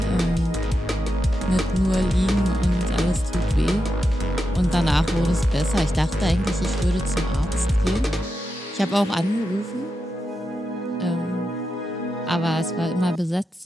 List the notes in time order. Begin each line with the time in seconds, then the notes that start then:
Already playing: G#1 G#3 B3 D#4 G#4 A#4 C#5 D#5
0.02 closed hi-hat, ride
0.19 snare, closed hi-hat, ride
0.37 kick, closed hi-hat, open hi-hat
0.45 closed hi-hat
0.54 G#1, closed hi-hat, ride
0.63 snare, closed hi-hat
0.72 G#1, kick, closed hi-hat, ride
0.89 snare, closed hi-hat, ride
1.06 G#1, snare, closed hi-hat, ride
1.24 kick, closed hi-hat, ride
1.33 snare
1.41 F#1, closed hi-hat, ride
1.59 snare, closed hi-hat, ride
1.76 kick, closed hi-hat, ride
1.85 closed hi-hat, ride
1.94 D#1, closed hi-hat, ride
2.02 closed hi-hat
2.11 A#1, kick, closed hi-hat, ride
2.29 snare, closed hi-hat, ride
2.37 snare, ride
2.46 closed hi-hat, ride
2.55 closed hi-hat
2.63 G#1 B4, kick, closed hi-hat, ride
2.72 snare
2.81 closed hi-hat, ride
2.91 C#5
2.98 snare, closed hi-hat, ride
3.16 kick, closed hi-hat, open hi-hat
3.25 closed hi-hat
3.33 G#1, closed hi-hat, ride
3.42 snare, closed hi-hat
3.51 G#1, kick, closed hi-hat, ride
3.68 snare, closed hi-hat, ride
3.85 G#1, snare, closed hi-hat, ride
4.03 kick, closed hi-hat, ride
4.12 snare
4.20 F#1, closed hi-hat, ride
4.38 snare, closed hi-hat, ride
4.55 kick, closed hi-hat, ride
4.64 closed hi-hat, ride
4.73 F#1, closed hi-hat, ride
4.82 closed hi-hat
4.90 kick, closed hi-hat, ride
5.08 snare, closed hi-hat, ride
5.16 snare, ride
5.25 G#1, closed hi-hat, ride
5.42 G#1 C#5, kick, closed hi-hat, ride
5.51 snare
5.60 closed hi-hat, ride
5.77 snare, closed hi-hat, ride
5.95 kick, closed hi-hat, open hi-hat
6.04 closed hi-hat
6.12 G#1, closed hi-hat, ride
6.21 snare, closed hi-hat
6.30 G#1, kick, closed hi-hat, ride
6.47 snare, closed hi-hat, ride
6.65 G#1, snare, closed hi-hat, ride
6.69 snare, ride
6.73 snare, ride
6.78 snare, ride
6.82 kick, closed hi-hat, ride
6.91 snare
7.00 F#1, closed hi-hat, ride
7.17 snare, closed hi-hat, ride
7.34 kick, closed hi-hat, ride
7.43 closed hi-hat, ride
7.52 A#1, closed hi-hat, ride
7.61 closed hi-hat
7.69 G#1, kick, closed hi-hat, ride
7.87 snare, closed hi-hat, ride
7.95 kick, snare
8.04 snare, closed hi-hat, ride
8.13 snare, ride
8.21 G#3 B3 D#4 A#4 B4, downlifter
8.32 G#4
8.54 D#5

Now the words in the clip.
Ähm, mit nur liegen und alles tut weh. Und danach wurde es besser. Ich dachte eigentlich, ich würde zum Arzt gehen. Ich habe auch angerufen, ähm, aber es war immer besetzt.